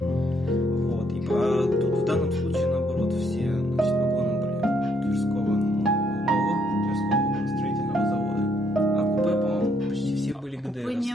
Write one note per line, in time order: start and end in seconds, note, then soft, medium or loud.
0.00 2.10 F2 soft
0.00 0.48 C5 medium
0.08 0.74 C3 soft
0.47 0.86 F3 soft
0.47 0.86 G#3 soft
0.47 0.86 F4 soft
0.47 1.31 A#4 medium
0.89 1.29 F3 soft
1.30 1.68 F3 soft
1.30 1.68 G#3 soft
1.30 1.68 F4 soft
1.30 1.51 G#4 medium
1.51 1.72 F#4 medium
1.72 2.38 C3 soft
1.72 1.93 A#4 medium
1.92 2.14 G#4 medium
2.12 4.58 F2 medium
2.12 2.54 A#4 medium
2.54 2.95 F3 soft
2.54 3.38 C5 medium
2.96 3.34 F3 soft
2.96 3.35 G#3 soft
2.96 3.35 F4 soft
3.39 4.05 C3 soft
3.79 4.17 F3 soft
3.79 4.17 G#3 soft
3.79 4.17 F4 soft
3.79 4.62 D#5 medium
4.22 4.63 F3 soft
4.63 7.06 C#2 medium
4.63 5.86 F5 medium
5.04 5.70 G#2 soft
5.46 5.82 F3 soft
5.46 5.82 G#3 soft
5.46 5.82 D#4 soft
5.86 6.26 F3 soft
5.86 6.27 G#5 medium
6.28 6.65 F3 soft
6.28 6.65 G#3 soft
6.28 6.65 D#4 soft
6.28 7.11 A#5 medium
6.71 7.36 G#2 soft
7.11 9.56 C#2 medium
7.11 7.94 G#5 medium
7.53 7.93 F3 soft
7.95 8.32 F3 soft
7.95 8.32 G#3 soft
7.95 8.32 D#4 soft
7.95 8.77 F5 medium
8.37 9.02 G#2 soft
8.76 9.14 F3 soft
8.76 9.14 G#3 soft
8.76 9.14 D#4 soft
8.76 9.17 D#5 medium
9.17 9.60 F3 soft
9.17 9.59 C5 medium
9.61 10.32 C#2 soft
9.61 10.32 A#4 medium
10.03 10.32 C#3 soft